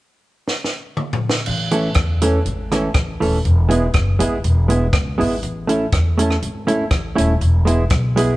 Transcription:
0.48 snare medium
0.64 snare medium
0.97 mid tom medium
1.13 floor tom loud
1.29 snare medium
1.46 1.89 A1 loud
1.46 crash medium
1.71 1.88 E3 medium
1.71 1.88 A3 medium
1.71 1.89 C#4 medium
1.71 1.89 A4 medium
1.71 closed hi-hat medium
1.94 2.38 E2 medium
1.94 kick loud
1.94 cross-stick loud
1.94 closed hi-hat medium
2.22 2.38 E3 medium
2.22 2.38 A3 medium
2.22 2.39 C#4 medium
2.22 2.39 A4 loud
2.22 closed hi-hat loud
2.46 2.88 G#1 medium
2.46 closed hi-hat medium
2.72 2.88 E3 medium
2.72 2.88 A3 medium
2.72 2.88 C#4 medium
2.72 2.88 A4 medium
2.72 cross-stick medium
2.72 closed hi-hat medium
2.94 3.17 A1 medium
2.94 kick loud
2.94 cross-stick loud
2.94 closed hi-hat medium
3.20 3.41 D#1 medium
3.20 3.37 E3 medium
3.20 3.37 A3 medium
3.20 3.38 C#4 medium
3.20 3.38 A4 medium
3.20 open hi-hat medium
3.45 3.87 E1 loud
3.45 closed hi-hat medium
3.69 3.86 G#3 medium
3.69 3.86 B3 medium
3.69 3.86 E4 medium
3.69 3.86 G#4 medium
3.69 closed hi-hat medium
3.93 4.17 F#1 medium
3.93 kick loud
3.93 cross-stick loud
3.93 closed hi-hat medium
4.19 4.41 G#1 medium
4.19 4.36 G#3 medium
4.19 4.36 B3 medium
4.19 4.36 E4 medium
4.19 4.36 G#4 loud
4.19 closed hi-hat loud
4.44 4.86 E1 loud
4.44 closed hi-hat medium
4.68 4.85 G#3 medium
4.68 4.85 B3 medium
4.68 4.86 E4 medium
4.68 4.86 G#4 medium
4.68 closed hi-hat medium
4.93 5.16 C#2 medium
4.93 kick loud
4.93 cross-stick loud
4.93 closed hi-hat medium
5.18 5.40 G#1 medium
5.18 5.35 G#3 medium
5.18 5.35 B3 medium
5.18 5.35 E4 medium
5.18 5.35 G#4 medium
5.18 open hi-hat medium
5.43 5.85 A1 loud
5.43 closed hi-hat medium
5.67 5.84 A3 medium
5.67 5.85 C#4 medium
5.67 5.85 E4 medium
5.67 5.85 A4 medium
5.67 closed hi-hat medium
5.92 6.35 E2 medium
5.92 kick loud
5.92 cross-stick loud
5.92 closed hi-hat medium
6.18 6.34 A3 medium
6.18 6.34 C#4 medium
6.18 6.35 E4 medium
6.18 6.35 A4 medium
6.18 closed hi-hat loud
6.31 cross-stick medium
6.42 6.84 G#1 medium
6.42 closed hi-hat medium
6.67 6.83 A3 medium
6.67 6.84 C#4 medium
6.67 6.84 E4 medium
6.67 6.84 A4 medium
6.67 closed hi-hat medium
6.91 7.14 A1 medium
6.91 kick loud
6.91 cross-stick loud
6.91 closed hi-hat medium
7.16 7.38 D#1 medium
7.16 7.33 A3 medium
7.16 7.33 C#4 medium
7.16 7.33 E4 medium
7.16 7.33 A4 medium
7.16 closed hi-hat loud
7.41 7.83 E1 loud
7.41 closed hi-hat medium
7.65 7.82 G#3 medium
7.65 7.83 B3 medium
7.65 7.83 E4 medium
7.65 7.83 G#4 medium
7.65 closed hi-hat medium
7.90 8.33 B1 medium
7.90 kick loud
7.90 cross-stick loud
7.90 closed hi-hat medium
8.16 8.32 G#3 medium
8.16 8.33 B3 medium
8.16 8.33 E4 medium
8.16 8.33 G#4 loud
8.16 closed hi-hat loud

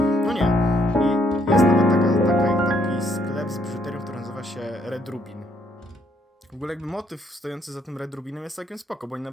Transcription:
0.00 0.24 G#3 soft
0.00 0.24 C#4 soft
0.00 0.24 D#4 soft
0.00 1.28 C#5 medium
0.00 1.26 G#5 medium
0.40 0.87 A#1 medium
0.95 1.34 G#3 soft
0.95 1.34 C#4 soft
0.95 1.34 D#4 soft
1.47 5.77 G#2 medium
1.47 5.80 F#3 medium
1.52 5.83 A#3 medium
1.52 2.37 G#5 medium
1.56 5.86 C4 medium
1.56 5.89 F4 medium
2.13 6.39 G#4 soft
2.21 6.47 C5 soft
2.29 6.55 F5 soft
2.38 6.64 G#5 soft
2.48 6.74 C6 soft
2.59 6.85 F6 soft
2.71 6.97 G#6 soft

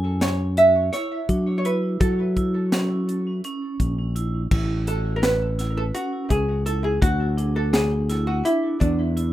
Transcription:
0.00 0.89 F#2 medium
0.00 0.24 A4 medium
0.00 0.35 G#5 medium
0.21 0.57 C#5 medium
0.21 snare loud
0.21 closed hi-hat medium
0.57 0.82 F#4 medium
0.57 0.91 E5 medium
0.57 closed hi-hat medium
0.93 1.18 E4 medium
0.93 1.57 C#5 medium
0.93 snare soft
0.93 closed hi-hat medium
1.29 1.97 F#3 medium
1.29 1.54 D4 medium
1.29 kick medium
1.29 closed hi-hat medium
1.58 1.65 C#5 medium
1.65 2.14 E4 medium
1.65 1.99 B4 medium
1.65 closed hi-hat medium
2.00 3.40 F#3 medium
2.00 3.76 A4 medium
2.00 kick loud
2.00 closed hi-hat medium
2.37 2.61 E4 medium
2.37 kick medium
2.37 closed hi-hat soft
2.72 3.22 C#4 medium
2.72 snare loud
2.72 closed hi-hat medium
3.09 closed hi-hat medium
3.44 3.94 C#4 medium
3.44 closed hi-hat medium
3.80 4.47 A#1 medium
3.80 kick medium
3.80 closed hi-hat medium
4.16 4.40 E4 medium
4.16 closed hi-hat medium
4.51 5.91 A1 medium
4.51 4.76 E4 medium
4.51 kick loud
4.51 crash medium
4.87 5.37 F#4 medium
4.87 5.16 A4 medium
4.87 closed hi-hat medium
5.16 5.23 A#4 medium
5.23 5.77 B4 medium
5.23 snare loud
5.23 closed hi-hat medium
5.59 5.84 E4 medium
5.59 snare soft
5.59 closed hi-hat medium
5.77 5.82 A4 medium
5.95 6.44 C#4 medium
5.95 6.30 F#4 medium
5.95 closed hi-hat medium
6.30 6.98 C#2 medium
6.30 6.65 G#4 medium
6.30 kick medium
6.30 closed hi-hat medium
6.66 6.91 E4 medium
6.66 6.84 A4 medium
6.66 closed hi-hat medium
6.84 7.02 G#4 medium
7.02 8.41 D2 medium
7.02 7.26 F#4 medium
7.02 7.56 F#4 medium
7.02 kick loud
7.02 closed hi-hat medium
7.38 7.87 D4 medium
7.38 closed hi-hat medium
7.56 7.73 A4 medium
7.73 8.27 G#4 medium
7.73 snare loud
7.73 closed hi-hat medium
8.09 8.34 E4 medium
8.09 snare soft
8.09 closed hi-hat medium
8.27 8.46 F#4 medium
8.45 8.94 D4 medium
8.45 8.80 E4 medium
8.45 closed hi-hat medium
8.80 9.32 E2 medium
8.80 9.32 D4 medium
8.80 kick medium
8.80 closed hi-hat medium
9.17 9.32 E4 medium
9.17 closed hi-hat medium

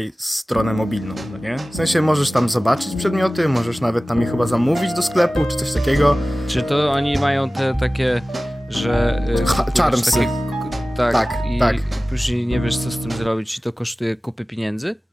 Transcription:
0.55 1.76 C2 soft
0.55 1.76 C3 soft
0.55 1.77 A#3 soft
0.55 brush sweep soft
0.55 kick soft
0.60 1.78 D#4 medium
1.16 snare soft
1.16 hi-hat pedal soft
1.57 snare soft
1.74 2.95 F#2 soft
1.74 2.96 E3 soft
1.74 2.97 A#3 soft
1.74 brush sweep soft
1.74 kick soft
1.80 2.98 C4 soft
2.35 2.74 E4 soft
2.35 snare soft
2.35 hi-hat pedal soft
2.56 2.87 D#4 soft
2.76 3.07 C#4 soft
2.76 snare soft
2.90 4.13 F2 soft
2.90 4.14 F3 soft
2.96 4.16 G#3 soft
2.96 brush sweep medium
2.96 kick soft
3.02 4.15 D#4 soft
3.55 snare medium
3.55 hi-hat pedal medium
4.15 5.35 C#2 medium
4.15 5.35 G#2 soft
4.15 5.35 F3 soft
4.15 5.36 A#3 soft
4.15 5.36 B3 soft
4.15 5.34 D#4 medium
4.15 brush sweep soft
4.15 kick soft
4.75 5.17 F5 loud
4.75 snare soft
4.75 hi-hat pedal soft
5.16 5.34 D#5 medium
5.16 snare soft
5.35 5.90 C2 medium
5.35 5.94 D#4 medium
5.35 5.73 C5 loud
5.35 brush sweep medium
5.35 kick soft
5.75 6.32 D5 medium
5.75 kick medium
5.75 ride medium
5.94 6.50 B1 medium
5.94 6.87 G3 medium
5.94 6.87 A#3 medium
5.94 6.87 C4 medium
5.94 6.87 D#4 medium
5.94 hi-hat pedal medium
6.55 7.10 G1 medium
6.55 7.70 A#4 medium
6.55 6.93 D#5 medium
6.55 brush sweep soft
6.55 kick soft
6.97 7.51 F5 medium
7.14 7.69 G2 medium
7.14 snare medium
7.14 hi-hat pedal soft
7.55 8.26 G5 medium
7.55 snare soft
7.74 8.89 C2 medium
7.74 brush sweep medium
7.74 kick soft
8.28 8.33 D5 medium
8.34 8.91 D#5 medium
8.34 snare medium
8.34 hi-hat pedal soft
8.74 9.29 C3 soft
8.74 9.30 G3 soft
8.74 9.30 A#3 soft
8.74 9.30 D#4 medium
8.74 snare soft
8.88 8.93 F#5 medium
8.93 9.89 G1 medium
8.93 10.09 D#5 medium
8.93 9.49 G5 medium
8.93 brush sweep medium
8.93 kick soft
9.34 9.51 C3 medium
9.34 9.51 G3 medium
9.34 9.51 A#3 medium
9.34 9.51 C4 medium
9.52 10.14 G5 medium
9.52 snare soft
9.52 hi-hat pedal medium
9.93 muted upright bass stroke soft
10.12 10.68 C2 medium
10.12 11.04 C3 medium
10.12 11.04 G3 medium
10.12 11.05 A#3 medium
10.12 11.05 D#4 medium
10.12 11.28 D#5 medium
10.12 10.50 A#5 loud
10.12 brush sweep medium
10.12 kick soft
10.52 10.57 G#5 medium
10.71 11.27 A#1 medium
10.71 11.23 G5 medium
10.71 snare medium
10.71 hi-hat pedal soft
11.13 snare medium
11.26 11.31 A5 medium
11.26 13.27 A#5 medium
11.31 12.28 G1 medium
11.31 13.27 D#5 medium
11.31 brush sweep medium
11.31 kick soft
11.91 snare medium
11.91 hi-hat pedal medium
12.31 12.49 G2 medium
12.50 13.27 C2 medium
12.50 13.27 C3 medium
12.50 13.27 G3 soft
12.50 13.27 A#3 medium
12.50 13.27 D#4 medium
12.50 brush sweep soft
12.50 kick soft
13.10 snare medium
13.10 hi-hat pedal medium

